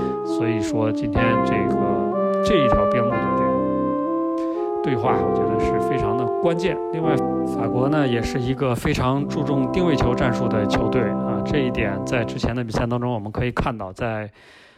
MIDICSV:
0, 0, Header, 1, 6, 480
1, 0, Start_track
1, 0, Key_signature, 0, "major"
1, 0, Tempo, 914634
1, 609, Time_signature, 4, 2, 24, 8
1, 610, Tempo, 969305
1, 2530, Tempo, 996678
1, 3490, Tempo, 1067616
1, 6555, End_track
2, 0, Start_track
2, 0, Title_t, "Cornet"
2, 0, Program_c, 0, 56
2, 0, Note_on_c, 0, 68, 62
2, 366, Note_off_c, 0, 68, 0
2, 610, Note_on_c, 0, 65, 69
2, 1092, Note_on_c, 0, 74, 78
2, 1100, Note_off_c, 0, 65, 0
2, 1570, Note_on_c, 0, 72, 62
2, 1577, Note_off_c, 0, 74, 0
2, 2285, Note_off_c, 0, 72, 0
2, 2288, Note_on_c, 0, 68, 49
2, 2525, Note_off_c, 0, 68, 0
2, 2531, Note_on_c, 0, 65, 57
2, 3230, Note_off_c, 0, 65, 0
2, 3241, Note_on_c, 0, 69, 46
2, 3488, Note_on_c, 0, 67, 40
2, 3495, Note_off_c, 0, 69, 0
2, 4206, Note_off_c, 0, 67, 0
2, 4448, Note_on_c, 0, 64, 39
2, 5869, Note_off_c, 0, 64, 0
2, 6555, End_track
3, 0, Start_track
3, 0, Title_t, "Flugelhorn"
3, 0, Program_c, 1, 56
3, 610, Note_on_c, 1, 65, 49
3, 792, Note_off_c, 1, 65, 0
3, 1570, Note_on_c, 1, 65, 44
3, 1752, Note_off_c, 1, 65, 0
3, 2533, Note_on_c, 1, 67, 39
3, 2714, Note_off_c, 1, 67, 0
3, 3490, Note_on_c, 1, 67, 32
3, 3671, Note_off_c, 1, 67, 0
3, 4452, Note_on_c, 1, 60, 33
3, 5873, Note_off_c, 1, 60, 0
3, 6555, End_track
4, 0, Start_track
4, 0, Title_t, "French horn"
4, 0, Program_c, 2, 60
4, 130, Note_on_c, 2, 64, 54
4, 370, Note_on_c, 2, 62, 51
4, 378, Note_off_c, 2, 64, 0
4, 611, Note_on_c, 2, 60, 46
4, 619, Note_off_c, 2, 62, 0
4, 846, Note_off_c, 2, 60, 0
4, 849, Note_on_c, 2, 56, 46
4, 1087, Note_off_c, 2, 56, 0
4, 1092, Note_on_c, 2, 55, 46
4, 1331, Note_on_c, 2, 56, 45
4, 1339, Note_off_c, 2, 55, 0
4, 1570, Note_on_c, 2, 60, 49
4, 1578, Note_off_c, 2, 56, 0
4, 1808, Note_on_c, 2, 62, 47
4, 1815, Note_off_c, 2, 60, 0
4, 2047, Note_on_c, 2, 64, 47
4, 2055, Note_off_c, 2, 62, 0
4, 2289, Note_on_c, 2, 65, 44
4, 2296, Note_off_c, 2, 64, 0
4, 2530, Note_off_c, 2, 65, 0
4, 2533, Note_on_c, 2, 69, 50
4, 3005, Note_on_c, 2, 67, 38
4, 3012, Note_off_c, 2, 69, 0
4, 3244, Note_on_c, 2, 65, 40
4, 3251, Note_off_c, 2, 67, 0
4, 3487, Note_on_c, 2, 64, 38
4, 3494, Note_off_c, 2, 65, 0
4, 3726, Note_on_c, 2, 62, 33
4, 3733, Note_off_c, 2, 64, 0
4, 3964, Note_on_c, 2, 59, 29
4, 3971, Note_off_c, 2, 62, 0
4, 4208, Note_off_c, 2, 59, 0
4, 4453, Note_on_c, 2, 55, 32
4, 5874, Note_off_c, 2, 55, 0
4, 6555, End_track
5, 0, Start_track
5, 0, Title_t, "Euphonium"
5, 0, Program_c, 3, 58
5, 609, Note_on_c, 3, 60, 47
5, 791, Note_off_c, 3, 60, 0
5, 1568, Note_on_c, 3, 60, 47
5, 1751, Note_off_c, 3, 60, 0
5, 2530, Note_on_c, 3, 59, 40
5, 2712, Note_off_c, 3, 59, 0
5, 3490, Note_on_c, 3, 59, 35
5, 3671, Note_off_c, 3, 59, 0
5, 4453, Note_on_c, 3, 48, 30
5, 5874, Note_off_c, 3, 48, 0
5, 6555, End_track
6, 0, Start_track
6, 0, Title_t, "Tuba"
6, 0, Program_c, 4, 58
6, 610, Note_on_c, 4, 36, 56
6, 1010, Note_off_c, 4, 36, 0
6, 1568, Note_on_c, 4, 36, 53
6, 1966, Note_off_c, 4, 36, 0
6, 2532, Note_on_c, 4, 36, 46
6, 2926, Note_off_c, 4, 36, 0
6, 3491, Note_on_c, 4, 36, 40
6, 3882, Note_off_c, 4, 36, 0
6, 4453, Note_on_c, 4, 36, 36
6, 5874, Note_off_c, 4, 36, 0
6, 6555, End_track
0, 0, End_of_file